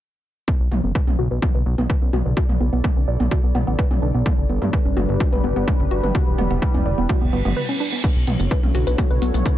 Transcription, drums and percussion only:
0.48 kick loud
0.71 mid tom medium
0.95 kick loud
1.07 mid tom medium
1.42 kick loud
1.42 mid tom medium
1.78 mid tom medium
1.90 kick loud
2.13 mid tom medium
2.37 kick loud
2.49 mid tom medium
2.84 kick loud
2.84 mid tom medium
3.20 mid tom medium
3.31 kick loud
3.55 mid tom medium
3.79 kick loud
3.91 mid tom medium
4.26 kick loud
4.26 mid tom medium
4.62 mid tom medium
4.73 kick loud
4.97 mid tom medium
5.20 kick loud
5.33 mid tom medium
5.68 kick loud
5.68 mid tom medium
6.04 mid tom medium
6.15 kick loud
6.39 mid tom medium
6.62 kick loud
6.74 mid tom medium
7.09 kick loud
7.09 mid tom medium
7.45 mid tom medium
8.04 kick loud
8.04 closed hi-hat medium
8.04 crash medium
8.27 mid tom medium
8.27 open hi-hat loud
8.40 closed hi-hat medium
8.51 kick loud
8.51 closed hi-hat medium
8.63 mid tom medium
8.75 open hi-hat loud
8.87 closed hi-hat medium
8.98 kick loud
8.98 closed hi-hat medium
8.98 mid tom medium
9.22 open hi-hat loud
9.34 closed hi-hat medium
9.34 mid tom medium
9.46 kick loud
9.46 closed hi-hat medium

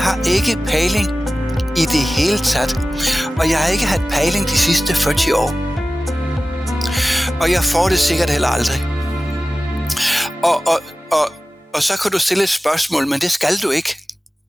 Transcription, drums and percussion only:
0.08 shaker medium
0.37 kick medium
0.68 shaker medium
0.97 kick loud
1.27 shaker medium
1.57 kick loud
1.87 shaker medium
2.17 kick medium
2.47 shaker medium
2.77 kick medium
3.07 shaker medium
3.37 kick loud
3.67 shaker medium
3.97 kick medium
4.27 shaker medium
4.57 kick medium
4.87 shaker medium
5.17 kick medium
5.47 shaker medium
5.77 kick medium
6.07 shaker medium
6.37 kick medium
6.67 shaker medium
6.97 kick medium
7.27 shaker medium
7.57 kick medium
7.87 kick medium

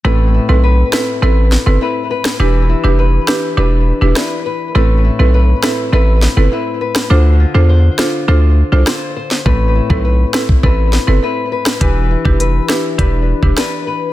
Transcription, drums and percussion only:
0.93 cross-stick medium
0.93 snare loud
1.52 snare medium
2.25 cross-stick medium
2.25 snare loud
3.28 cross-stick medium
3.28 snare loud
4.16 cross-stick loud
4.16 snare loud
5.63 cross-stick medium
5.63 snare loud
6.22 snare medium
6.95 cross-stick medium
6.95 snare loud
7.98 cross-stick medium
7.98 snare loud
8.87 cross-stick medium
8.87 snare loud
9.31 snare medium
9.46 kick loud
9.90 kick loud
10.34 cross-stick medium
10.34 snare loud
10.49 kick medium
10.63 kick medium
10.93 snare medium
11.66 cross-stick medium
11.66 snare loud
11.81 kick loud
11.81 closed hi-hat medium
12.25 kick loud
12.40 closed hi-hat medium
12.69 cross-stick medium
12.69 snare loud
12.99 kick medium
12.99 closed hi-hat medium
13.43 kick medium
13.57 cross-stick medium
13.57 snare loud
13.57 closed hi-hat medium

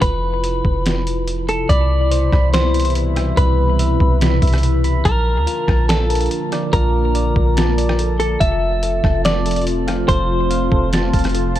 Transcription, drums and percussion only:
0.02 kick loud
0.02 closed hi-hat medium
0.44 closed hi-hat medium
0.65 kick loud
0.86 snare loud
0.86 closed hi-hat medium
1.07 closed hi-hat medium
1.28 closed hi-hat medium
1.49 closed hi-hat medium
1.70 kick loud
1.70 closed hi-hat medium
2.12 closed hi-hat medium
2.33 kick loud
2.33 cross-stick medium
2.54 snare loud
2.54 closed hi-hat medium
2.74 closed hi-hat medium
2.80 closed hi-hat medium
2.85 closed hi-hat medium
2.90 closed hi-hat soft
2.95 closed hi-hat medium
3.16 cross-stick medium
3.16 closed hi-hat medium
3.37 kick loud
3.37 closed hi-hat medium
3.79 closed hi-hat loud
4.00 kick loud
4.21 snare loud
4.21 closed hi-hat medium
4.42 kick medium
4.42 closed hi-hat medium
4.47 closed hi-hat medium
4.53 cross-stick loud
4.53 closed hi-hat medium
4.58 closed hi-hat soft
4.63 closed hi-hat medium
4.84 closed hi-hat medium
5.05 kick loud
5.05 closed hi-hat medium
5.47 closed hi-hat loud
5.68 kick loud
5.68 cross-stick medium
5.89 snare loud
5.89 closed hi-hat medium
6.10 closed hi-hat medium
6.15 closed hi-hat medium
6.21 closed hi-hat medium
6.26 closed hi-hat soft
6.31 closed hi-hat medium
6.52 cross-stick medium
6.52 closed hi-hat medium
6.73 kick loud
6.73 closed hi-hat medium
7.15 closed hi-hat medium
7.36 kick loud
7.57 snare loud
7.57 closed hi-hat medium
7.78 closed hi-hat medium
7.89 cross-stick loud
7.99 closed hi-hat medium
8.20 closed hi-hat medium
8.41 kick loud
8.41 closed hi-hat medium
8.83 closed hi-hat medium
9.04 kick loud
9.04 cross-stick medium
9.25 snare loud
9.25 closed hi-hat medium
9.46 closed hi-hat medium
9.51 closed hi-hat medium
9.56 closed hi-hat medium
9.61 closed hi-hat soft
9.67 closed hi-hat medium
9.88 cross-stick loud
9.88 closed hi-hat medium
10.09 kick loud
10.09 closed hi-hat medium
10.51 closed hi-hat loud
10.72 kick loud
10.93 snare loud
10.93 closed hi-hat medium
11.13 kick medium
11.13 closed hi-hat medium
11.19 closed hi-hat medium
11.24 cross-stick loud
11.24 closed hi-hat medium
11.29 closed hi-hat soft
11.35 closed hi-hat medium
11.56 closed hi-hat medium

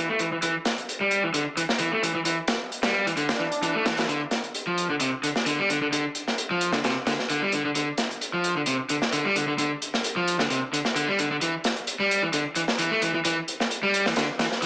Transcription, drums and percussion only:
0.19 closed hi-hat medium
0.32 closed hi-hat medium
0.42 closed hi-hat medium
0.42 closed hi-hat soft
0.55 closed hi-hat soft
0.65 snare medium
0.65 closed hi-hat medium
0.77 closed hi-hat medium
0.77 closed hi-hat soft
0.88 closed hi-hat soft
0.88 closed hi-hat medium
1.01 closed hi-hat soft
1.11 closed hi-hat medium
1.23 closed hi-hat medium
1.34 closed hi-hat medium
1.34 closed hi-hat soft
1.47 closed hi-hat soft
1.57 closed hi-hat medium
1.69 snare soft
1.69 closed hi-hat medium
1.78 closed hi-hat medium
1.78 closed hi-hat soft
1.92 closed hi-hat soft
2.03 closed hi-hat medium
2.15 closed hi-hat medium
2.25 closed hi-hat medium
2.25 closed hi-hat soft
2.48 snare loud
2.48 closed hi-hat medium
2.61 closed hi-hat medium
2.72 closed hi-hat medium
2.72 closed hi-hat soft
2.83 snare loud
2.83 closed hi-hat medium
3.07 closed hi-hat medium
3.17 closed hi-hat medium
3.29 snare medium
3.29 closed hi-hat medium
3.52 closed hi-hat medium
3.62 closed hi-hat medium
3.86 snare medium
3.86 closed hi-hat medium
3.97 snare loud
3.97 closed hi-hat medium
4.09 closed hi-hat medium
4.31 snare medium
4.31 closed hi-hat medium
4.44 closed hi-hat soft
4.44 closed hi-hat medium
4.54 closed hi-hat medium
4.54 closed hi-hat soft
4.67 closed hi-hat soft
4.78 closed hi-hat medium
4.90 closed hi-hat medium
5.00 closed hi-hat medium
5.13 closed hi-hat soft
5.23 closed hi-hat medium
5.36 snare soft
5.36 closed hi-hat medium
5.46 closed hi-hat medium
5.70 closed hi-hat medium
5.82 closed hi-hat medium
5.92 closed hi-hat medium
6.05 closed hi-hat soft
6.15 closed hi-hat medium
6.28 snare soft
6.28 closed hi-hat medium
6.38 closed hi-hat medium
6.51 closed hi-hat soft
6.61 closed hi-hat medium
6.73 snare soft
6.73 closed hi-hat medium
6.84 snare loud
6.84 closed hi-hat medium
7.07 snare loud
7.07 closed hi-hat medium
7.19 snare soft
7.19 closed hi-hat medium
7.29 closed hi-hat medium
7.52 closed hi-hat medium
7.65 closed hi-hat medium
7.75 closed hi-hat medium
7.98 snare medium
7.98 closed hi-hat medium
8.10 closed hi-hat medium
8.10 closed hi-hat soft
8.21 closed hi-hat soft
8.21 closed hi-hat medium
8.33 closed hi-hat soft
8.44 closed hi-hat medium
8.56 closed hi-hat medium
8.66 closed hi-hat medium
8.79 closed hi-hat soft
8.89 closed hi-hat medium
9.02 snare soft
9.02 closed hi-hat medium
9.12 closed hi-hat medium
9.25 closed hi-hat soft
9.36 closed hi-hat medium
9.48 closed hi-hat medium
9.58 closed hi-hat medium
9.58 closed hi-hat soft
9.71 closed hi-hat soft
9.82 closed hi-hat medium
9.94 snare soft
9.94 closed hi-hat medium
10.04 closed hi-hat medium
10.04 closed hi-hat soft
10.17 closed hi-hat soft
10.27 closed hi-hat medium
10.39 snare soft
10.39 closed hi-hat medium
10.50 closed hi-hat medium
10.50 closed hi-hat soft
10.62 closed hi-hat soft
10.73 closed hi-hat medium
10.85 snare soft
10.85 closed hi-hat medium
10.96 closed hi-hat medium
10.96 closed hi-hat soft
11.18 closed hi-hat medium
11.31 closed hi-hat medium
11.41 closed hi-hat medium
11.41 closed hi-hat soft
11.54 closed hi-hat soft
11.64 snare medium
11.64 closed hi-hat medium
11.76 closed hi-hat soft
11.76 closed hi-hat medium
11.87 closed hi-hat medium
11.87 closed hi-hat soft
12.00 closed hi-hat soft
12.11 closed hi-hat medium
12.23 closed hi-hat medium
12.33 closed hi-hat medium
12.33 closed hi-hat soft
12.46 closed hi-hat soft
12.55 closed hi-hat medium
12.68 snare soft
12.68 closed hi-hat medium
12.78 closed hi-hat medium
12.78 closed hi-hat soft
12.91 closed hi-hat soft
13.02 closed hi-hat medium
13.14 closed hi-hat medium
13.25 closed hi-hat medium
13.25 closed hi-hat soft
13.48 closed hi-hat medium
13.60 snare soft
13.60 closed hi-hat medium
13.71 closed hi-hat soft
13.71 closed hi-hat medium
13.83 closed hi-hat soft
13.94 closed hi-hat medium
14.06 snare soft
14.06 closed hi-hat medium
14.16 snare medium
14.16 closed hi-hat medium
14.29 closed hi-hat soft
14.39 snare loud
14.39 closed hi-hat medium
14.52 snare soft
14.52 closed hi-hat medium
14.62 closed hi-hat medium
14.62 closed hi-hat soft

